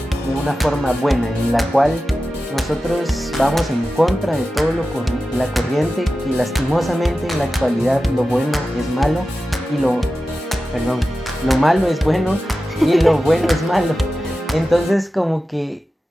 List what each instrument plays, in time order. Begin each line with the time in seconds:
Already playing: analog synth pad F3
0.11 analog synth bass A#1, analog synth pad A#3 C#4, tine electric piano C#4 F4 A#4 C#5, kick, closed hi-hat, crash
0.23 closed hi-hat
0.36 analog synth bass A#1, open hi-hat
0.49 closed hi-hat
0.61 analog synth bass A#1, kick, clap, closed hi-hat
0.74 closed hi-hat
0.86 analog synth bass A#1, tine electric piano C#4 F4 A#4 C#5, open hi-hat
0.98 closed hi-hat
1.10 analog synth bass A#1, kick, closed hi-hat
1.23 closed hi-hat
1.35 analog synth bass A#1, open hi-hat
1.48 analog synth bass A#1, closed hi-hat
1.60 analog synth bass F2, tine electric piano C#4 F4 A#4 C#5, kick, clap, closed hi-hat
1.73 closed hi-hat
1.85 analog synth bass A#1, open hi-hat
1.97 closed hi-hat
2.09 analog synth bass D#1, analog synth pad G3 D#4, tine electric piano D#4 G4 A#4 D#5, kick, closed hi-hat
2.23 closed hi-hat
2.34 analog synth bass D#1, open hi-hat
2.47 closed hi-hat
2.59 analog synth bass D#1, kick, clap, closed hi-hat
2.71 closed hi-hat
2.84 analog synth bass D#1, tine electric piano D#4 G4 A#4 D#5, open hi-hat
2.97 closed hi-hat
3.09 analog synth bass D#1, kick, closed hi-hat
3.21 closed hi-hat
3.34 analog synth bass D#1, clap, open hi-hat
3.46 analog synth bass D#1, closed hi-hat
3.58 analog synth bass A#1, tine electric piano D#4 G4 A#4 D#5, kick, clap, closed hi-hat
3.71 closed hi-hat
3.83 analog synth bass D#1, open hi-hat
3.96 closed hi-hat
4.08 analog synth bass G#1, analog synth pad G#3 C4, tine electric piano D#4 G#4 A#4 C5, kick, closed hi-hat
4.21 closed hi-hat
4.33 analog synth bass G#1, open hi-hat
4.45 closed hi-hat
4.57 analog synth bass G#1, kick, clap, closed hi-hat
4.70 closed hi-hat
4.82 analog synth bass G#1, tine electric piano D#4 G#4 A#4 C5, open hi-hat
4.95 closed hi-hat
5.07 analog synth bass G#1, kick, closed hi-hat
5.20 closed hi-hat
5.32 analog synth bass G#1, open hi-hat
5.44 analog synth bass G#1, closed hi-hat
5.56 analog synth bass D#2, tine electric piano D#4 G#4 A#4 C5, kick, clap, closed hi-hat
5.69 closed hi-hat
5.81 analog synth bass G#1, open hi-hat
5.93 closed hi-hat
6.06 analog synth bass F1, analog synth pad F3, tine electric piano C4 F4 G#4 C5, kick, closed hi-hat
6.19 closed hi-hat
6.31 analog synth bass F1, open hi-hat
6.44 closed hi-hat
6.55 analog synth bass F1, kick, clap, closed hi-hat
6.68 closed hi-hat
6.81 analog synth bass F1, tine electric piano C4 F4 G#4 C5, open hi-hat
6.93 closed hi-hat
7.05 analog synth bass F1, kick, closed hi-hat
7.17 closed hi-hat
7.30 analog synth bass F1, clap, open hi-hat
7.42 analog synth bass F1, closed hi-hat
7.54 analog synth bass F1, tine electric piano C4 F4 G#4 C5, kick, clap, closed hi-hat
7.68 closed hi-hat
7.80 analog synth bass C2, open hi-hat
7.92 closed hi-hat
8.04 analog synth bass A#1, analog synth pad A#3 C#4, tine electric piano C#4 F4 A#4 C#5, kick, closed hi-hat
8.17 closed hi-hat
8.29 analog synth bass A#1, open hi-hat
8.42 closed hi-hat
8.54 analog synth bass A#1, kick, clap, closed hi-hat
8.67 closed hi-hat
8.79 analog synth bass A#1, tine electric piano C#4 F4 A#4 C#5, open hi-hat
8.91 closed hi-hat
9.03 analog synth bass A#1, kick, closed hi-hat
9.16 closed hi-hat
9.28 analog synth bass A#1, open hi-hat
9.40 analog synth bass A#1, closed hi-hat
9.53 analog synth bass F2, tine electric piano C#4 F4 A#4 C#5, kick, clap, closed hi-hat
9.66 closed hi-hat
9.77 analog synth bass A#1, open hi-hat
9.91 closed hi-hat
10.03 analog synth bass D#1, analog synth pad G3 D#4, tine electric piano D#4 G4 A#4 D#5, kick, closed hi-hat
10.15 closed hi-hat
10.27 analog synth bass D#1, open hi-hat
10.41 closed hi-hat
10.52 analog synth bass D#1, kick, clap
10.65 closed hi-hat
10.77 analog synth bass D#1, tine electric piano D#4 G4 A#4 D#5, open hi-hat
10.90 closed hi-hat
11.02 analog synth bass D#1, kick, closed hi-hat
11.14 closed hi-hat
11.27 analog synth bass D#1, clap, open hi-hat
11.39 analog synth bass D#1, closed hi-hat
11.51 analog synth bass A#1, tine electric piano D#4 G4 A#4 D#5, kick, clap, closed hi-hat
11.65 closed hi-hat
11.76 analog synth bass D#1, open hi-hat
11.89 closed hi-hat
12.01 analog synth bass G#1, analog synth pad G#3 C4, tine electric piano D#4 G#4 A#4 C5, kick, closed hi-hat
12.14 closed hi-hat
12.26 analog synth bass G#1, open hi-hat
12.39 closed hi-hat
12.50 analog synth bass G#1, kick, clap, closed hi-hat
12.63 closed hi-hat
12.76 analog synth bass G#1, tine electric piano D#4 G#4 A#4 C5, open hi-hat
12.88 closed hi-hat
13.00 analog synth bass G#1, kick, closed hi-hat
13.13 closed hi-hat
13.25 analog synth bass G#1, open hi-hat
13.37 analog synth bass G#1, closed hi-hat
13.49 analog synth bass D#2, tine electric piano D#4 G#4 A#4 C5, kick, clap, closed hi-hat
13.63 closed hi-hat
13.74 analog synth bass G#1, open hi-hat
13.87 closed hi-hat
14.00 analog synth bass F1, analog synth pad F3, tine electric piano C4 F4 G#4 C5, kick, closed hi-hat
14.12 closed hi-hat
14.24 analog synth bass F1, open hi-hat
14.37 closed hi-hat
14.49 analog synth bass F1, kick, clap, closed hi-hat
14.62 closed hi-hat
14.74 analog synth bass F1, tine electric piano C4 E4 G4 C5, open hi-hat
14.87 closed hi-hat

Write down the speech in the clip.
de una forma buena, en la cual nosotros vamos en contra de todo lo la corriente que lastimosamente en la actualidad lo bueno es malo y lo perdón, lo malo es bueno y lo bueno es malo. Entonces como que